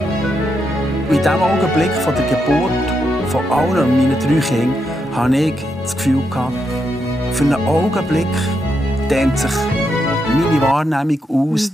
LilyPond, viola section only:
\new Staff \with { instrumentName = "Viola section" } { \clef bass \time 6/8 \key fis \dorian \tempo 4. = 112 << { gis2. | a2. | b2. | a2. |
gis2~ gis8 r8 | r2. | r2. | r2. |
r2. | \key a \major e'2. | } \\ { e2. | fis8 r8 cis8 fis8 cis8 cis8 | fis8 r8 dis8 fis8 dis8 dis8 | fis8 r8 cis8 fis8 cis8 cis8 |
e8 r8 cis8 e8 cis8 cis8 | a8 a8 a8 a8 a8 a8 | b8 b8 b8 b8 b8 b8 | a8 a8 a8 a8 a8 a8 |
gis8 gis8 gis8 gis8 gis8 gis8 | a8 cis8 e8 a8 cis8 e8 | } >> }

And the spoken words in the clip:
Und in diesem Augenblick von der Geburt von allen meinen drei Kindern hatte ich das Gefühl, gehabt, für einen Augenblick dehnt sich meine Wahrnehmung aus, mhm.